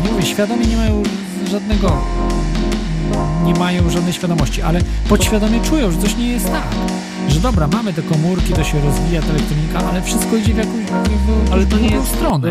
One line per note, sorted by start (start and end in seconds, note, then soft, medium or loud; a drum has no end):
0.00 0.19 F1 medium
0.00 1.85 G#3 medium
0.00 1.88 C4 medium
0.00 1.91 D#4 medium
0.00 1.93 F4 medium
0.05 snare medium
0.22 ride medium
0.63 0.85 G#1 medium
0.63 snare soft
0.63 open hi-hat medium
0.87 kick medium
1.04 snare loud
1.04 ride medium
1.46 ride medium
1.71 1.87 F1 medium
1.71 snare soft
1.85 3.52 F1 medium
1.85 3.07 G#3 medium
1.85 3.09 C4 medium
1.85 kick loud
1.85 ride medium
1.91 3.10 D#4 medium
1.91 3.12 F4 medium
2.30 ride medium
2.55 snare medium
2.72 snare loud
2.72 ride medium
3.11 5.16 G#3 medium
3.11 5.18 C4 medium
3.11 ride medium
3.16 5.19 D#4 medium
3.16 5.20 F4 medium
3.55 ride medium
3.79 kick medium
3.97 ride medium
4.21 ride soft
4.38 4.76 F1 medium
4.38 snare loud
4.38 ride medium
4.80 5.18 G#1 loud
4.80 kick medium
4.80 ride medium
5.05 snare soft
5.19 6.85 F1 medium
5.19 6.41 F#3 medium
5.19 6.43 A#3 medium
5.19 kick loud
5.19 ride medium
5.25 6.44 D#4 medium
5.25 6.45 F#4 medium
5.47 snare medium
5.64 ride medium
6.05 snare loud
6.05 ride medium
6.44 8.50 F#3 medium
6.44 8.51 A#3 medium
6.44 ride medium
6.50 8.52 D#4 medium
6.50 8.54 F#4 medium
6.72 snare medium
6.88 ride medium
7.30 7.52 G#1 medium
7.30 snare soft
7.30 open hi-hat medium
7.54 kick medium
7.72 snare loud
7.72 ride medium
8.13 ride medium
8.38 8.54 F1 medium
8.38 snare soft
8.52 10.19 F1 medium
8.52 9.74 F#3 medium
8.52 9.76 A#3 medium
8.52 kick medium
8.52 ride medium
8.57 9.77 D#4 medium
8.57 9.79 F#4 medium
8.97 ride medium
9.22 snare soft
9.38 snare loud
9.38 ride medium
9.77 10.81 F#3 medium
9.77 10.83 A#3 medium
9.77 ride medium
9.83 10.84 D#4 medium
9.83 10.85 F#4 medium
10.21 ride medium
10.46 kick medium
10.63 ride medium
10.84 11.83 F#3 medium
10.84 11.84 A#3 medium
10.84 ride soft
10.90 11.85 D#4 medium
10.90 11.87 A#4 medium
11.05 11.85 C2 medium
11.05 snare medium
11.05 ride medium
11.47 ride medium
11.70 snare medium
11.70 ride medium
11.85 12.30 F1 medium
11.85 12.30 G#3 medium
11.85 12.30 A#3 medium
11.85 12.30 C4 medium
11.85 12.30 A#4 medium
11.85 kick loud
11.85 ride medium
11.91 12.30 D#4 medium
11.91 12.30 F4 medium
12.13 snare medium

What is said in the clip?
Nie mówię, świadomie nie mają żadnego, y, nie mają żadnej świadomości, ale podświadomie czują, że coś nie jest tak. Że dobra, mamy te komórki, to się rozwija, ta elektronika, ale wszystko idzie w jakąś, w, w, w ale to nie jest stronę.